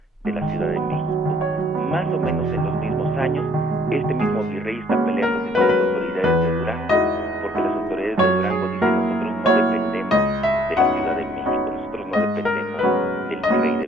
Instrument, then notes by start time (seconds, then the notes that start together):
grand piano
0.25 G#2
0.41 D#3
0.59 F#3
0.76 B3
0.92 D#3
1.08 F#3
1.25 D#3
1.41 C#5
1.58 F#3
1.75 B3
1.91 D#3
2.06 F#3
2.23 E2
2.40 B2
2.57 D#3
2.73 G#3
2.89 B2
3.04 D#3
3.21 B2
3.37 G#4
3.54 D#3
3.70 G#3
3.87 B2
4.04 D#3
4.20 G#2 G#4
4.89 G#3 A#3 B3 C#4 F#4
5.23 A#4
5.55 F#3 G#3 B3 C#4 F#4 B4
5.61 A#4
5.69 B4
6.23 E2 B4
6.89 G#3 D#4 E4 F#4 D#5
7.55 G#3 D#4 E4 F#4
8.18 F#2 C#5
8.50 G#4
8.81 A#3 E4 F#4 A#4
9.46 A#3 E4 F#4 C#5
10.11 C#2 D#5
10.43 E5
10.77 B3 C#4 D#4 F#4 F#5
11.46 B3 C#4 D#4 F#4
12.13 G#2 D#5
12.45 A#4
12.79 B4
12.83 F#3 G#3 B3 C#4 F#4
13.43 D#5
13.50 G#3 A#3 B3 C#4 F#4